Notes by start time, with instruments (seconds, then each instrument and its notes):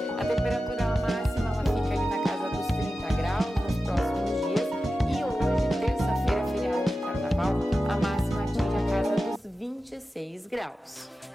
Already playing: tine electric piano B3 D#4 F#4 A#4, vibraphone C#5, string section F#5 F#6
0.09 clean electric guitar B3 F#4 G#4, muted conga
0.21 vibraphone D#5, muted clean electric guitar stroke, muted fingered electric bass stroke, open hi-hat, low conga
0.37 fingered electric bass B1, muted clean electric guitar stroke, kick, closed hi-hat
0.50 closed hi-hat, high conga, low conga
0.67 muted clean electric guitar stroke, muted fingered electric bass stroke
0.79 fingered electric bass G#1, clean electric guitar B3 F#4 G#4, closed hi-hat, high conga
0.96 muted clean electric guitar stroke, kick, closed hi-hat
1.07 clean electric guitar B3 F#4 G#4, string section F5 F6, snare, muted conga, high conga
1.24 muted clean electric guitar stroke, kick, muted conga
1.36 fingered electric bass F1, clean electric guitar B3 F#4 G#4, closed hi-hat, high conga, low conga
1.54 closed hi-hat
1.63 fingered electric bass F#1, clean electric guitar A#3 D#4 G#4, tine electric piano C#4 D#4, string section D#5 D#6, kick, closed hi-hat
1.67 tine electric piano G#4 A4, vibraphone F#5
1.76 tine electric piano A#4
1.82 muted clean electric guitar stroke, snare, closed hi-hat
1.94 vibraphone A#5, muted clean electric guitar stroke, closed hi-hat
2.11 clean electric guitar A#3 D#4 A#4, closed hi-hat
2.23 vibraphone G#5, muted clean electric guitar stroke, snare, muted conga
2.40 clean electric guitar A#3 D#4 G#4
2.52 vibraphone F#5, muted clean electric guitar stroke, muted fingered electric bass stroke, closed hi-hat, low conga
2.69 fingered electric bass A#1, muted clean electric guitar stroke, kick, closed hi-hat
2.81 closed hi-hat, muted conga, high conga, low conga
2.98 muted clean electric guitar stroke, muted fingered electric bass stroke, closed hi-hat, muted conga
3.10 fingered electric bass F#1, clean electric guitar A#3 D#4 G#4, kick, closed hi-hat, high conga
3.27 muted clean electric guitar stroke, closed hi-hat
3.39 muted clean electric guitar stroke, snare, high conga
3.55 clean electric guitar A#3 D#4 G#4, kick, muted conga
3.68 fingered electric bass A#1, muted clean electric guitar stroke, closed hi-hat, high conga, low conga
3.85 muted clean electric guitar stroke, closed hi-hat
3.93 tine electric piano C#4 D#4, clean electric guitar C#4, string section C#5 C#6, kick, muted conga
3.97 fingered electric bass B1, clean electric guitar D#4 A#4, tine electric piano F#4 A#4, vibraphone F5, closed hi-hat
4.14 muted clean electric guitar stroke, snare, closed hi-hat
4.26 vibraphone C#5, muted clean electric guitar stroke, closed hi-hat
4.42 clean electric guitar C#4 D#4 B4, closed hi-hat
4.55 vibraphone D#5, muted clean electric guitar stroke, snare, muted conga
4.72 clean electric guitar C#4 D#4 A#4, closed hi-hat, muted conga
4.84 vibraphone F5, muted clean electric guitar stroke, muted fingered electric bass stroke, closed hi-hat, low conga
5.00 fingered electric bass D#2, muted clean electric guitar stroke, kick, closed hi-hat
5.11 string section A#4 A#5, vibraphone F#5, closed hi-hat, high conga, low conga
5.29 muted clean electric guitar stroke, muted fingered electric bass stroke, closed hi-hat, muted conga
5.40 fingered electric bass B1, tine electric piano C#4 D#4 F#4 G#4, clean electric guitar C#4 D#4 A#4, vibraphone D#5, closed hi-hat, high conga
5.50 tine electric piano A#4
5.58 muted clean electric guitar stroke, kick, closed hi-hat
5.70 clean electric guitar C#4 D#4 A#4, vibraphone F5, snare, muted conga, high conga
5.87 muted clean electric guitar stroke, kick, muted conga
5.99 fingered electric bass C2, clean electric guitar C#4 D#4 A#4, vibraphone F#5, closed hi-hat, high conga, low conga
6.16 muted clean electric guitar stroke, closed hi-hat
6.25 fingered electric bass C#2, tine electric piano B3 D#4, clean electric guitar B3 F4, string section G#4 G#5, kick, closed hi-hat
6.29 tine electric piano F4 G#4, clean electric guitar G#4, vibraphone D#5
6.45 muted clean electric guitar stroke, snare, muted conga
6.57 vibraphone B4, muted clean electric guitar stroke, closed hi-hat
6.73 clean electric guitar B3 F4 A#4, vibraphone C#5, closed hi-hat
6.86 muted clean electric guitar stroke, snare, muted conga
7.02 clean electric guitar B3 F4 G#4, closed hi-hat
7.14 vibraphone D5, muted clean electric guitar stroke, muted fingered electric bass stroke, open hi-hat, low conga
7.31 fingered electric bass F2, muted clean electric guitar stroke, kick, closed hi-hat
7.41 fingered electric bass A#1, tine electric piano B3 D4 F4, string section B4 B5, closed hi-hat, muted conga, high conga, low conga
7.47 tine electric piano G#4
7.61 muted fingered electric bass stroke, muted clean electric guitar stroke, closed hi-hat
7.72 fingered electric bass D2, clean electric guitar B3 D4 G#4, kick, closed hi-hat, high conga
7.90 muted clean electric guitar stroke, closed hi-hat
8.01 clean electric guitar B3 D4 G#4, snare, high conga
8.18 fingered electric bass A#1, muted clean electric guitar stroke, kick, closed hi-hat, muted conga
8.31 fingered electric bass A1, clean electric guitar B3 D4 G#4, closed hi-hat, high conga, low conga
8.47 muted clean electric guitar stroke, closed hi-hat
8.55 tine electric piano A#3 D4, string section A#4
8.59 fingered electric bass A#1, clean electric guitar A#3 D4 G#4, tine electric piano F4 G4, string section A#5, kick, closed hi-hat
8.68 tine electric piano G#4
8.76 muted clean electric guitar stroke, snare, muted conga
8.88 vibraphone D5, muted clean electric guitar stroke, closed hi-hat
9.04 clean electric guitar A#3 D4 G#4, vibraphone D#5, closed hi-hat
9.17 clean electric guitar A#3 D4 G#4, vibraphone F5, snare, muted conga